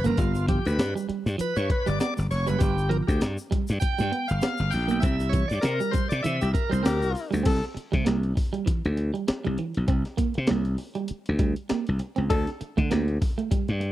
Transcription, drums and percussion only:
0.04 closed hi-hat medium
0.04 shaker medium
0.17 kick loud
0.17 closed hi-hat medium
0.17 shaker medium
0.35 shaker medium
0.48 kick medium
0.48 closed hi-hat medium
0.65 closed hi-hat medium
0.65 shaker medium
0.79 snare loud
0.79 closed hi-hat medium
0.79 shaker medium
0.97 shaker medium
1.09 closed hi-hat medium
1.26 closed hi-hat soft
1.26 shaker medium
1.39 closed hi-hat medium
1.39 shaker medium
1.56 shaker medium
1.70 kick medium
1.70 closed hi-hat medium
1.87 closed hi-hat medium
1.87 shaker medium
2.00 snare loud
2.00 closed hi-hat medium
2.00 shaker medium
2.17 snare soft
2.17 shaker medium
2.31 open hi-hat medium
2.31 shaker medium
2.47 closed hi-hat medium
2.47 shaker medium
2.60 kick loud
2.60 closed hi-hat medium
2.60 shaker medium
2.78 shaker medium
2.91 closed hi-hat medium
3.08 kick medium
3.08 closed hi-hat soft
3.08 shaker medium
3.21 snare loud
3.21 closed hi-hat medium
3.21 shaker medium
3.38 shaker medium
3.52 kick medium
3.52 closed hi-hat medium
3.67 closed hi-hat medium
3.67 shaker medium
3.81 kick loud
3.81 closed hi-hat medium
3.81 shaker medium
3.98 shaker medium
4.13 closed hi-hat medium
4.29 closed hi-hat medium
4.29 shaker medium
4.42 snare loud
4.42 closed hi-hat medium
4.42 shaker medium
4.58 snare soft
4.58 shaker medium
4.72 open hi-hat medium
4.72 shaker medium
4.89 closed hi-hat soft
4.89 shaker medium
5.02 kick loud
5.02 closed hi-hat medium
5.02 shaker medium
5.20 snare soft
5.20 closed hi-hat soft
5.20 shaker medium
5.33 kick medium
5.33 closed hi-hat medium
5.33 shaker medium
5.50 closed hi-hat soft
5.50 shaker medium
5.62 snare loud
5.62 closed hi-hat medium
5.62 shaker medium
5.80 shaker medium
5.93 kick medium
5.93 closed hi-hat medium
5.93 shaker medium
6.11 closed hi-hat medium
6.11 shaker medium
6.24 closed hi-hat loud
6.24 shaker medium
6.41 closed hi-hat soft
6.41 shaker medium
6.55 kick medium
6.55 closed hi-hat medium
6.55 shaker soft
6.72 closed hi-hat medium
6.72 shaker medium
6.85 snare loud
6.85 closed hi-hat medium
6.85 shaker medium
7.02 snare soft
7.02 closed hi-hat soft
7.02 shaker medium
7.15 open hi-hat medium
7.15 shaker medium
7.32 closed hi-hat medium
7.32 shaker medium
7.45 kick loud
7.45 closed hi-hat medium
7.45 crash medium
7.63 snare soft
7.63 closed hi-hat soft
7.77 closed hi-hat medium
7.93 kick medium
7.93 closed hi-hat medium
8.06 snare loud
8.06 closed hi-hat medium
8.23 closed hi-hat soft
8.37 kick medium
8.37 open hi-hat medium
8.54 closed hi-hat medium
8.67 kick loud
8.67 closed hi-hat loud
8.85 closed hi-hat soft
8.97 closed hi-hat medium
9.15 closed hi-hat medium
9.28 snare loud
9.28 closed hi-hat loud
9.45 closed hi-hat soft
9.58 closed hi-hat medium
9.74 closed hi-hat soft
9.88 kick loud
9.88 closed hi-hat medium
10.05 snare soft
10.05 closed hi-hat soft
10.18 kick medium
10.18 closed hi-hat loud
10.34 closed hi-hat soft
10.47 snare loud
10.47 closed hi-hat medium
10.65 closed hi-hat soft
10.78 open hi-hat medium
10.95 closed hi-hat medium
11.08 closed hi-hat medium
11.26 closed hi-hat soft
11.39 kick medium
11.39 closed hi-hat medium
11.56 closed hi-hat medium
11.69 snare loud
11.69 closed hi-hat medium
11.87 closed hi-hat soft
11.99 closed hi-hat medium
12.16 closed hi-hat medium
12.30 kick loud
12.30 closed hi-hat medium
12.47 snare soft
12.47 closed hi-hat soft
12.61 closed hi-hat medium
12.78 kick medium
12.78 closed hi-hat soft
12.91 snare loud
12.91 closed hi-hat medium
13.08 closed hi-hat soft
13.22 kick loud
13.22 open hi-hat medium
13.39 closed hi-hat medium
13.51 kick loud
13.51 closed hi-hat loud
13.68 closed hi-hat soft
13.81 closed hi-hat medium

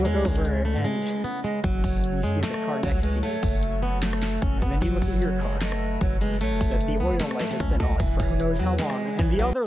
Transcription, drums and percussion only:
0.05 closed hi-hat medium
0.25 kick loud
0.25 closed hi-hat soft
0.25 open hi-hat medium
0.36 closed hi-hat medium
0.45 closed hi-hat medium
1.64 kick loud
1.64 closed hi-hat medium
1.84 kick loud
1.84 open hi-hat medium
2.04 closed hi-hat medium
2.43 snare loud
2.43 clap medium
2.43 closed hi-hat medium
2.54 cross-stick loud
2.83 kick loud
2.83 closed hi-hat medium
3.03 closed hi-hat medium
3.23 closed hi-hat medium
3.43 kick loud
3.43 open hi-hat medium
3.63 closed hi-hat medium
4.02 snare loud
4.02 clap medium
4.02 closed hi-hat medium
4.13 cross-stick loud
4.22 snare loud
4.22 clap medium
4.22 closed hi-hat medium
4.42 kick loud
4.42 closed hi-hat medium
4.62 kick loud
4.82 kick loud
4.82 closed hi-hat medium
5.02 kick loud
5.02 open hi-hat medium
5.22 closed hi-hat medium
5.61 snare loud
5.61 clap medium
5.61 closed hi-hat medium
5.72 cross-stick loud
6.01 kick loud
6.01 closed hi-hat medium
6.21 closed hi-hat medium
6.41 closed hi-hat medium
6.61 kick loud
6.61 closed hi-hat soft
6.61 open hi-hat medium
6.71 closed hi-hat medium
6.81 closed hi-hat medium
7.20 snare loud
7.20 clap medium
7.20 closed hi-hat medium
7.31 cross-stick loud
7.40 snare loud
7.40 clap medium
7.40 closed hi-hat soft
7.51 snare medium
7.51 closed hi-hat medium
7.60 kick medium
7.60 cross-stick medium
7.60 closed hi-hat medium
7.80 kick loud
8.00 kick loud
8.00 closed hi-hat medium
8.20 kick loud
8.20 open hi-hat medium
8.40 closed hi-hat medium
8.79 snare loud
8.79 clap medium
8.79 closed hi-hat medium
8.90 cross-stick loud
9.19 kick loud
9.19 closed hi-hat medium
9.39 closed hi-hat medium

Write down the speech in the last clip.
look over and you see the car next to you. And then you look at your car that the oil light has been on for who knows how long. And the other